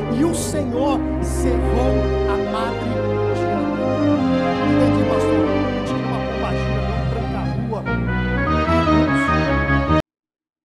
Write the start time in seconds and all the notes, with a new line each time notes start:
Already playing: G1 D2 B3 D4 D5
0.06 B4
0.18 C5
0.29 D#2 B4
0.38 G#4
0.52 F2 G4
0.63 F4
0.74 C2 C3 C4 D#4 C5
1.17 F4
1.60 G4 D#5
1.82 G#4
2.04 G4
2.47 G#1 G#2 F4 C5 F5
2.68 A#4
2.90 G#4 C5
3.34 F4
3.56 D4
3.76 C4 D#5
3.97 D4
4.17 F1 F2 C4 G#4 C5 F5
4.60 G#1 G#2 D4 C5
5.01 F#1 F#2 C4 D#4 A4 C5
5.44 G1 G2 B3 D4 G4 B4 D5
5.65 B3
5.87 C2 C3 C4 G4 C5 D#5
5.96 C3
6.03 C3
6.11 C3
6.33 C3 D#5
6.50 C3
6.58 C3
6.66 C3
6.74 C3 F5
6.81 C3
6.89 C3
6.96 C3
7.05 C3
7.12 C3
7.20 C3 G5
7.28 C3
7.35 C3
7.43 C3 G#5
7.51 C3
7.58 C3
7.85 A#1 A#2 A#3 A#4
8.06 B1 B2 B3 B4
8.36 C#3 C#4 C#5
8.46 D#2 D#3 D#4 D#5
8.66 E2 E3 E4 E5
8.86 D#2 D#3 D#4 D#5
9.07 C#2 C#3 C#4 C#5
9.27 D#2 D#3 D#4 D#5
9.47 C#2 C#3 C#4 C#5
9.67 C#2 C#3 C#4 C#5
9.87 D#2 D#3 D#4 D#5